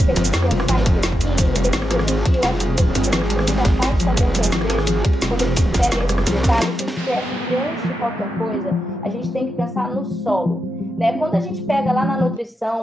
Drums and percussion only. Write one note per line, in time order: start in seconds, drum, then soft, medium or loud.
0.16 closed hi-hat medium
0.16 ride medium
0.16 shaker soft
0.25 shaker medium
0.33 snare loud
0.33 closed hi-hat medium
0.33 ride medium
0.33 shaker medium
0.42 cross-stick soft
0.42 snare soft
0.51 closed hi-hat medium
0.51 ride medium
0.59 cross-stick soft
0.59 snare soft
0.68 closed hi-hat medium
0.68 ride medium
0.68 shaker soft
0.77 snare soft
0.86 kick loud
0.86 closed hi-hat medium
0.86 ride medium
1.03 snare loud
1.03 closed hi-hat medium
1.03 ride medium
1.03 shaker soft
1.12 kick medium
1.12 ride soft
1.21 closed hi-hat medium
1.21 ride medium
1.21 shaker soft
1.38 kick loud
1.38 closed hi-hat medium
1.38 ride medium
1.38 shaker medium
1.56 closed hi-hat medium
1.56 ride medium
1.56 shaker soft
1.64 shaker medium
1.73 snare loud
1.73 closed hi-hat medium
1.73 ride medium
1.73 shaker medium
1.82 cross-stick soft
1.82 ride soft
1.91 cross-stick medium
1.91 closed hi-hat medium
1.91 ride medium
1.99 cross-stick soft
1.99 snare soft
2.08 closed hi-hat medium
2.08 ride medium
2.08 shaker medium
2.25 kick loud
2.25 closed hi-hat medium
2.25 ride medium
2.34 ride soft
2.43 snare loud
2.43 closed hi-hat medium
2.43 ride medium
2.43 shaker soft
2.60 closed hi-hat medium
2.60 ride medium
2.60 shaker soft
2.78 kick loud
2.78 closed hi-hat loud
2.78 ride medium
2.78 shaker medium
2.95 closed hi-hat medium
2.95 ride medium
2.95 shaker soft
3.04 shaker medium
3.12 snare loud
3.12 closed hi-hat loud
3.12 ride medium
3.12 shaker medium
3.21 cross-stick soft
3.21 snare soft
3.30 closed hi-hat medium
3.30 ride medium
3.39 cross-stick soft
3.39 snare soft
3.47 snare medium
3.47 closed hi-hat medium
3.47 ride medium
3.47 shaker medium
3.57 snare soft
3.65 kick loud
3.65 snare loud
3.65 closed hi-hat medium
3.65 ride medium
3.82 snare loud
3.82 closed hi-hat loud
3.82 ride medium
3.82 shaker medium
3.91 kick medium
3.91 ride soft
4.00 closed hi-hat medium
4.00 ride medium
4.00 shaker soft
4.17 kick loud
4.17 closed hi-hat loud
4.17 ride medium
4.17 shaker medium
4.35 closed hi-hat medium
4.35 ride medium
4.35 shaker soft
4.44 shaker medium
4.52 snare loud
4.52 closed hi-hat loud
4.52 ride loud
4.52 shaker medium
4.61 cross-stick soft
4.61 ride soft
4.70 cross-stick medium
4.70 closed hi-hat medium
4.70 ride medium
4.78 cross-stick soft
4.78 snare soft
4.87 closed hi-hat medium
4.87 ride medium
4.87 shaker medium
5.05 kick loud
5.05 closed hi-hat medium
5.05 ride medium
5.13 ride soft
5.22 snare loud
5.22 closed hi-hat loud
5.22 ride medium
5.22 shaker medium
5.39 snare loud
5.39 closed hi-hat medium
5.39 ride medium
5.39 shaker soft
5.56 kick loud
5.56 snare loud
5.56 closed hi-hat loud
5.56 ride medium
5.56 shaker medium
5.74 kick medium
5.74 snare loud
5.74 closed hi-hat medium
5.74 ride medium
5.74 shaker soft
5.83 shaker medium
5.92 snare loud
5.92 closed hi-hat loud
5.92 ride medium
5.92 shaker medium
6.01 cross-stick soft
6.01 snare soft
6.09 cross-stick medium
6.09 closed hi-hat medium
6.09 ride medium
6.09 shaker soft
6.17 cross-stick medium
6.17 snare soft
6.27 snare loud
6.27 closed hi-hat loud
6.27 ride medium
6.27 shaker medium
6.36 snare soft
6.43 kick loud
6.43 snare loud
6.43 closed hi-hat medium
6.43 ride medium
6.43 shaker soft
6.48 snare medium
6.48 ride medium
6.53 snare medium
6.53 ride medium
6.58 snare medium
6.58 ride medium
6.61 snare loud
6.61 closed hi-hat loud
6.61 shaker medium
6.70 snare soft
6.79 closed hi-hat medium
6.79 ride medium
6.79 shaker soft
6.88 snare loud
6.88 ride medium
6.96 crash medium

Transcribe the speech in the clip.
que a gente pensar em bioquímica, fisiologia, eu acho que o nutricionista ele se afasta muito, às vezes, quando ele se pega esses detalhes e esquece que antes de qualquer coisa, a gente tem que pensar no solo. Né? Quando a gente pega lá na nutrição